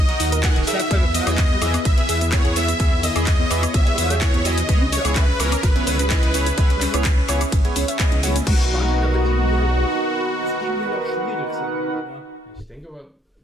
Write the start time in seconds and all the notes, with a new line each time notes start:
Already playing: A#1 D#4 F#4 A#4 D#5
0.09 D#4 F#4 A#4 F#5, closed hi-hat
0.20 D#2 D#4, open hi-hat, cabasa
0.32 A#4, closed hi-hat, cabasa
0.43 D#4 F#4 A#4 F#5 G#5, kick, clap, closed hi-hat, ride, cabasa
0.56 D#1 D#4, closed hi-hat
0.67 D#4 F#4 G#4 A#4 E5 F#5, open hi-hat, cabasa
0.79 D#4, closed hi-hat, cabasa
0.91 E2 B3 E4 G#4 B4 E5, kick, closed hi-hat, ride, cabasa
1.03 B3
1.14 B3 D#5, open hi-hat, cabasa
1.27 E2 B3 E4 G#4 E5, closed hi-hat, cabasa, high woodblock
1.38 B3, kick, clap, closed hi-hat, ride, cabasa
1.50 B3
1.62 E2 B3 E4 G#4 E5, open hi-hat, cabasa, high woodblock
1.74 B3, closed hi-hat, cabasa, high woodblock
1.85 B1 B3 E5, kick, closed hi-hat, ride, cabasa
1.98 B3 E4 G#4 E5, closed hi-hat
2.09 E2 G#4, open hi-hat, cabasa
2.21 B3, closed hi-hat, cabasa
2.32 B3 E4 G#4 C#5 F#5, kick, clap, closed hi-hat, ride, cabasa
2.45 E2 G#4, closed hi-hat
2.56 B3 E4 G#4 E5, open hi-hat, cabasa
2.68 B3, closed hi-hat, cabasa
2.80 E2 B3 E4 G#4 C#5 E5, kick, closed hi-hat, ride, cabasa
2.92 B3
3.03 B3 D#5, open hi-hat, cabasa
3.16 E2 B3 E4 G#4 E5, closed hi-hat, cabasa, high woodblock
3.27 B3, kick, clap, closed hi-hat, ride, cabasa
3.39 B3
3.50 E2 B3 E4 G#4 B4 E5, open hi-hat, cabasa, high woodblock
3.63 B3, closed hi-hat, cabasa, high woodblock
3.74 B1 B3 E5, kick, closed hi-hat, ride, cabasa
3.87 B3 E4 G#4 E5, closed hi-hat
3.98 E2 B3, open hi-hat, cabasa
4.10 G#4, closed hi-hat, cabasa
4.21 B3 E4 G#4 C#5 F#5, kick, clap, closed hi-hat, ride, cabasa
4.34 E2 B3, closed hi-hat
4.45 B3 E4 F#4 G#4 D#5 E5, open hi-hat, cabasa
4.57 B3, closed hi-hat, cabasa
4.69 C#2 B3 C#4 E4 G#4 B4 C#5 E5, kick, closed hi-hat, ride, cabasa
4.81 C#4
4.92 C#4 C#5, open hi-hat, cabasa
5.05 C#2 B3 E4 G#4 C#5, closed hi-hat, cabasa, high woodblock
5.16 C#4 B4, kick, clap, closed hi-hat, ride, cabasa
5.28 C#4
5.40 C#2 B3 E4 G#4 A#4 B4 C#5, open hi-hat, cabasa, high woodblock
5.52 C#4, closed hi-hat, cabasa, high woodblock
5.63 G#1 C#4 B4, kick, closed hi-hat, ride, cabasa
5.76 B3 C#4 E4 G#4 C#5, closed hi-hat
5.87 C#2 B4, open hi-hat, cabasa
5.99 C#4, closed hi-hat, cabasa
6.10 B3 C#4 E4 G#4 D#5, kick, clap, closed hi-hat, ride, cabasa
6.23 C#2 B4, closed hi-hat
6.34 B3 C#4 E4 G#4 C#5, open hi-hat, cabasa
6.46 C#4, closed hi-hat, cabasa
6.58 C#2 B3 E4 G#4 B4 C#5, kick, closed hi-hat, ride, cabasa
6.70 C#4, closed hi-hat
6.81 C#4, clap, open hi-hat, cabasa
6.94 C#2 B3 E4 G#4 B4 C#5, closed hi-hat, cabasa, high woodblock
7.05 C#4, kick, clap, closed hi-hat, ride, cabasa
7.18 C#4
7.29 C#2 B3 E4 G#4 C#5, open hi-hat, cabasa, high woodblock
7.41 C#4, closed hi-hat, cabasa, high woodblock
7.52 G#1 C#4, kick, closed hi-hat, ride, cabasa
7.65 B3 E4 G#4 C#5, closed hi-hat
7.76 C#2 C#4, open hi-hat, cabasa
7.88 E5, closed hi-hat, cabasa
7.99 B3 C#4 E4 G#4 D#5, kick, clap, closed hi-hat, ride, cabasa
8.12 C#2 C#4, closed hi-hat
8.23 B3 E4 G#4 C#5 F#5, open hi-hat, cabasa
8.36 C#4, closed hi-hat, cabasa
8.47 B1 B3 D#4 F#4 A#4 B4 D#5 F#5 A#5, kick, crash